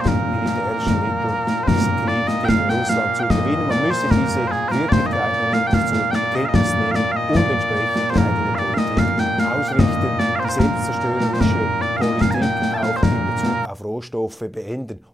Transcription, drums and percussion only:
0.05 concert bass drum medium
0.05 snare loud
0.46 snare medium
0.87 concert bass drum medium
0.87 snare medium
1.27 snare soft
1.47 snare medium
1.67 concert bass drum medium
1.67 snare loud
2.08 snare soft
2.28 snare medium
2.49 concert bass drum medium
2.49 snare loud
2.69 snare medium
2.90 snare medium
3.30 concert bass drum medium
3.30 snare medium
3.71 snare medium
4.11 concert bass drum medium
4.11 snare loud
4.52 snare soft
4.72 snare medium
4.92 concert bass drum medium
4.92 snare loud
5.33 snare soft
5.53 snare medium
5.73 concert bass drum medium
5.73 snare medium
5.93 snare medium
6.13 snare medium
6.54 concert bass drum medium
6.54 snare loud
6.94 snare medium
7.35 concert bass drum medium
7.35 snare loud
7.75 snare soft
7.96 snare medium
8.15 concert bass drum medium
8.15 snare medium
8.57 snare soft
8.77 snare medium
8.97 concert bass drum medium
8.97 snare loud
9.18 snare medium
9.38 snare medium
9.79 concert bass drum medium
9.79 snare loud
10.20 snare medium
10.60 concert bass drum medium
10.60 snare medium
11.00 snare soft
11.20 snare medium
11.41 concert bass drum medium
11.41 snare loud
11.81 snare soft
12.02 snare medium
12.21 concert bass drum soft
12.21 snare medium
12.42 snare medium
12.62 snare medium
12.83 snare medium
13.03 concert bass drum medium
13.03 snare loud
13.43 snare medium

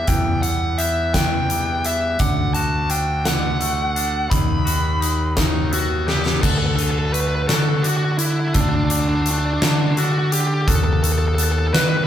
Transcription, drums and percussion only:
0.07 kick medium
0.07 closed hi-hat medium
0.43 closed hi-hat soft
0.79 closed hi-hat medium
1.14 kick medium
1.14 snare medium
1.14 closed hi-hat medium
1.50 closed hi-hat soft
1.85 closed hi-hat medium
2.19 kick medium
2.19 closed hi-hat medium
2.54 closed hi-hat soft
2.90 closed hi-hat soft
3.25 snare medium
3.25 closed hi-hat medium
3.61 closed hi-hat soft
3.96 closed hi-hat medium
4.31 kick medium
4.31 closed hi-hat medium
4.67 closed hi-hat medium
5.02 closed hi-hat medium
5.37 kick medium
5.37 snare medium
5.37 closed hi-hat medium
5.73 closed hi-hat soft
6.08 snare medium
6.26 snare medium
6.43 kick medium
6.43 crash medium
6.79 closed hi-hat soft
7.14 closed hi-hat soft
7.49 snare medium
7.49 closed hi-hat medium
7.84 closed hi-hat soft
8.19 closed hi-hat medium
8.54 kick medium
8.54 closed hi-hat medium
8.90 closed hi-hat medium
9.26 closed hi-hat medium
9.62 snare medium
9.62 closed hi-hat medium
9.97 closed hi-hat soft
10.32 closed hi-hat medium
10.68 kick medium
10.68 closed hi-hat medium
11.04 closed hi-hat medium
11.38 closed hi-hat medium
11.74 snare medium
11.74 closed hi-hat medium

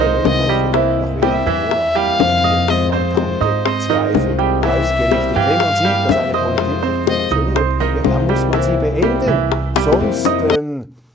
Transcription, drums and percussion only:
0.01 high bongo soft
0.25 high bongo soft
0.25 low bongo medium
0.49 high bongo soft
0.74 high bongo medium
1.23 high bongo medium
1.47 high bongo soft
1.71 high bongo medium
1.95 high bongo soft
2.20 high bongo soft
2.20 low bongo medium
2.44 high bongo soft
2.68 high bongo medium
3.17 high bongo medium
3.41 high bongo soft
3.66 high bongo medium
3.90 high bongo soft
4.15 high bongo soft
4.15 low bongo medium
4.39 high bongo soft
4.63 high bongo medium
5.11 high bongo medium
5.36 high bongo soft
5.60 high bongo medium
5.85 high bongo soft
6.09 high bongo soft
6.09 low bongo medium
6.34 high bongo soft
6.58 high bongo medium
7.07 high bongo medium
7.32 high bongo soft
7.56 high bongo medium
7.80 high bongo soft
8.04 high bongo soft
8.04 low bongo medium
8.29 high bongo soft
8.53 high bongo medium
9.02 high bongo medium
9.27 high bongo soft
9.52 high bongo medium
9.76 high bongo loud
9.93 high bongo loud
10.25 low bongo medium
10.50 high bongo medium

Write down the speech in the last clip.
der Weltwoche nach wenigen Monaten hier markante Zweifel ausgerichtet. Wenn man sieht, dass eine Politik nicht funktioniert, ja, dann muss man sie beenden. Sonst ähm,